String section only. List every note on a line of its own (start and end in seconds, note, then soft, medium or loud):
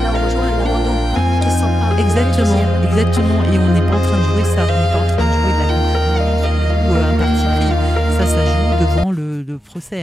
0.00 2.10 A#3 medium
0.00 2.11 F4 medium
0.00 2.51 C5 medium
1.16 5.19 F3 medium
1.32 6.81 C4 medium
1.39 6.71 D#5 medium
2.18 6.33 G#4 medium
5.19 9.04 D#3 medium
5.41 9.04 F4 medium
5.56 9.04 A#3 medium
5.89 9.04 F5 medium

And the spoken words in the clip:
Là, on rejoint l'abandon, qui se pas Exactement, exactement. Et on n'est pas en train de jouer ça. On n'est pas en train de jouer de la concurrence ou euh, un parti pris. Ça, ça joue devant le, le procès.